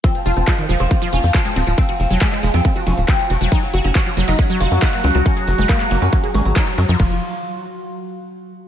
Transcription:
<<
  \new Staff \with { instrumentName = "Synth drone" } { \time 4/4 \key f \phrygian \tempo 4 = 138 r1 | r1 | <ges ges'>1~ | <ges ges'>1 |
r1 | }
  \new Staff \with { instrumentName = "Synth arpeggio sound" } { \clef bass \time 4/4 \key f \phrygian f16 r16 f'16 c'16 f'16 ees16 f16 f16 c'16 f16 f'16 r16 f'16 aes16 c'16 f16 | c'16 ges'16 r16 ges16 ges16 aes16 aes16 f16 c'16 ges'16 f16 r16 ges16 f16 ges'16 ges16 | ges16 r16 ges'16 des'16 ges'16 f16 ges16 ges16 des'16 ges16 ges'16 r16 ges'16 bes16 des'16 ges16 | des'16 aes'16 r16 aes16 aes16 bes16 bes16 ges16 des'16 aes'16 aes16 r16 ges16 ges16 ges16 f16 |
f8 r2. r8 | }
  \new Staff \with { instrumentName = "Oud" } { \clef bass \time 4/4 \key f \phrygian c'16 f16 f16 f16 aes16 f16 f16 c'16 f16 f16 des'16 f16 c'16 f16 f16 f16 | c'16 f16 f16 f16 aes16 f16 f16 c'16 f16 f16 des'16 f16 c'16 f16 f16 f16 | ees'16 ges16 ges16 ges16 des'16 ges16 ges16 ees'16 ges16 ges16 f'16 ges16 ees'16 ges16 ges16 ges16 | des'16 ges16 ges16 ges16 bes16 ges16 ges16 des'16 ges16 ges16 des'16 ges16 ees'16 ges16 ges16 ges16 |
f'8 r2. r8 | }
  \new Staff \with { instrumentName = "Analog synth bass" } { \clef bass \time 4/4 \key f \phrygian r8 f,,16 f,,16 r8 f,,16 f,,16 r8 f,,16 f,16 r8 ees,,16 ees,,16 | r8 f,,16 f,,16 r8 f,,16 f,16 r8 f,,16 ees,,16 r8 f,,16 f,,16 | r8 ges,,16 ges,,16 r8 ges,,16 ges,,16 r8 ges,,16 ges,16 r8 des,16 des,16 | r8 ges,,16 ges,,16 r8 ges,,16 ges,16 r8 aes,,16 aes,,16 r8 ges,16 ges,16 |
f,,8 r2. r8 | }
  \new DrumStaff \with { instrumentName = "Drums" } \drummode { \time 4/4 <hh bd>16 hh16 hho16 hh16 <hc hh bd>16 hh16 hho16 hh16 <hh bd>16 hh16 hho16 hh16 <hc hh bd>16 hh16 hho16 hh16 | <hh bd>16 hh16 hho16 hh16 <hc hh bd>16 <hc hh>16 hho16 hh16 <hh bd>16 hh16 hho16 hh16 <hc hh bd>16 hh16 hho16 hh16 | <hh bd>16 hh16 hho16 hh16 <hc hh bd>16 hh16 hho16 hh16 <hh bd>16 hh16 hho16 hh16 <hc hh bd>16 hh16 hho16 hh16 | <hh bd>16 hh16 hho16 hh16 <hc hh bd>16 <hc hh>16 hho16 hh16 <hh bd>16 hh16 hho16 hh16 <hc hh bd>16 hh16 hho16 hh16 |
<cymc bd>4 r4 r4 r4 | }
>>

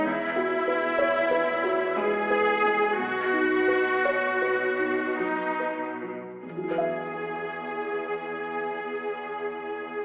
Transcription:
<<
  \new Staff \with { instrumentName = "Viola section" } { \time 3/4 \key e \major \tempo 4 = 53 e'2 gis'4 | fis'2 dis'8 r8 | gis'2. | }
  \new Staff \with { instrumentName = "Felt piano" } { \time 3/4 \key e \major \tuplet 3/2 { e,8 fis'8 b'8 cis''8 b'8 fis'8 gis8 b'8 gis8 } | \tuplet 3/2 { b,,8 dis'8 b'8 cis''8 b'8 dis'8 fis8 b'8 fis8 } | <e, e fis e' b' e''>2. | }
  \new Staff \with { instrumentName = "Cello section" } { \clef bass \time 3/4 \key e \major e,2. | b,2. | e,2. | }
>>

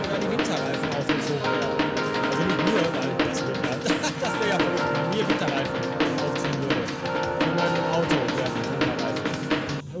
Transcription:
<<
  \new Staff \with { instrumentName = "Tine electric piano" } { \time 4/4 \key c \minor \tempo 4 = 171 <aes c' ees' bes'>4. <aes c' ees' bes'>2~ <aes c' ees' bes'>8 | <aes c' ees' bes'>4. <aes c' ees' bes'>4 <aes c' ees' c''>8 r4 | <f c' d' bes'>4. <f c' d' bes'>2~ <f c' d' bes'>8 | <f c' d' bes'>4. <f c' d' bes'>2~ <f c' d' bes'>8 |
<f c' d' bes'>4. <f c' d' bes'>2~ <f c' d' bes'>8 | <f c' d' bes'>4. <f c' d' bes'>2~ <f c' d' bes'>8 | <aes c' ees' bes'>4. <aes c' ees' bes'>2~ <aes c' ees' bes'>8 | }
  \new Staff \with { instrumentName = "Detuned saw bass" } { \clef bass \time 4/4 \key c \minor bes,,8 ees,4 f,,2 r8 | r8 ees,4 f,,8 bes,,16 r16 f,,16 f,,16 r8 f,,8 | c,8 f,4 g,,2 r8 | r8 f,4 g,,8 c,16 r16 g,,16 g,,16 r8 g,,8 |
c,8 f,4 g,,2 r8 | r8 f,4 g,,8 c,16 r16 g,,16 g,,16 r8 g,,8 | bes,,8 ees,4 f,,2 r8 | }
  \new DrumStaff \with { instrumentName = "Drums" } \drummode { \time 4/4 <hh bd cymr>16 sn16 <hh cymr tamb>16 cymr16 <hh cymr sn>16 cymr16 <hho cymr tamb>16 <hh tamb>16 <hh cymr>16 <hh sn>16 <hh bd cymr sn tamb>16 <hh tamb>16 <hh hho cymr sn>16 <cymr sn>16 <hho tamb>16 hho16 | <hh cymr sn>16 sn16 <hh cymr tamb>16 hh16 <hh cymr sn>16 cymr16 <hho cymr sn tamb>16 <hh sn tamb>16 <hh cymr sn>16 <hh cymr sn>16 <hh cymr sn tamb>16 <hh sn tamb>16 <hh cymr sn>16 <cymr sn>16 <hho sn tamb>16 <cymr sn>16 | <hh bd cymr>16 sn16 <hh cymr tamb>16 cymr16 <hh cymr sn>16 cymr16 <hho cymr tamb>16 <hh tamb>16 <hh cymr>16 <hh sn>16 <hh bd cymr tamb>16 <hh cymr tamb>16 <hh cymr sn>16 sn16 <hho cymr sn tamb>16 sn16 | <hh bd cymr>16 sn16 <hh bd cymr tamb>8 <hh cymr sn>8 <hho cymr sn tamb>16 <hh tamb>16 <hh cymr sn>16 hh16 <hh bd cymr tamb>16 <hh sn tamb>16 <hh cymr sn>16 sn16 <hho cymr sn tamb>16 sn16 |
<hh bd cymr>16 sn16 <hh cymr tamb>16 cymr16 <hh cymr sn>16 cymr16 <hho cymr tamb>16 <hh tamb>16 <hh cymr>16 <hh sn>16 <hh bd cymr tamb>16 <hh cymr tamb>16 <hh cymr sn>16 sn16 <hho cymr sn tamb>16 sn16 | <hh bd cymr>16 sn16 <hh bd cymr tamb>8 <hh cymr sn>8 <hho tamb>16 <hh tamb>16 <hh cymr>16 hh16 <hh bd cymr tamb>16 <hh sn tamb>16 <hh cymr sn>16 sn16 <hho cymr sn tamb>16 sn16 | <hh bd cymr>16 sn16 <hh cymr tamb>16 cymr16 <hh cymr sn>16 cymr16 <hho cymr tamb>16 <hh tamb>16 <hh cymr>16 <hh sn>16 <hh bd cymr tamb>16 <hh cymr tamb>16 <hh cymr sn>16 sn16 <hho cymr sn tamb>8 | }
>>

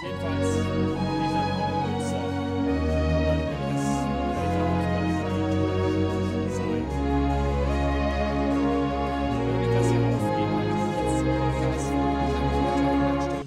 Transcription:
<<
  \new Staff \with { instrumentName = "Violin section" } { \time 4/4 \key fis \major \tempo 4 = 72 cis''4 gis''4 fis''4 dis''4 | cis''4 b'8 dis''8 cis''4. b'16 ais'16 | gis'8. b'16 dis''4 cis''4 ais'4 | gis'4 gis'16 bis'16 ais'8 gis'2 | }
  \new Staff \with { instrumentName = "Violin section" } { \time 4/4 \key fis \major << { ais'4 b'4 ais'4 fis'4 | gis'4 gis'4 ais'8 ais'8 fis'4 | gis'4 gis'4 ais'8 gis'4. | bis'4 bis'4 gis'4 cis''4 | } \\ { fis'4 dis'8 cis'4. fis'8 dis'8 | eis'2 fis'2 | eis'4 eis'4 eis'4 fis'4 | gis'2 eis'4 eis'4 | } >> }
  \new Staff \with { instrumentName = "Viola section" } { \time 4/4 \key fis \major << { cis'8 dis'8 dis'4 cis'2 | cis'8 b8 dis'2. | cis'2. cis'4 | dis'4 dis'4 cis'8 b8 cis'4 | } \\ { ais4 gis4 ais8 ais4. | gis2 fis4 ais4 | gis4 gis2 fis8 eis8 | eis4 dis4 gis4 eis4 | } >> }
  \new Staff \with { instrumentName = "Cello section" } { \clef bass \time 4/4 \key fis \major fis,2. dis,4 | cis,4 eis,4 fis,2 | cis2. ais,4 | gis,4 bis,4 cis2 | }
  \new Staff \with { instrumentName = "Double bass section" } { \clef bass \time 4/4 \key fis \major fis,,2. dis,4 | cis,4 eis,,4 fis,,2 | cis,2. ais,,4 | gis,,4 bis,,4 cis,2 | }
>>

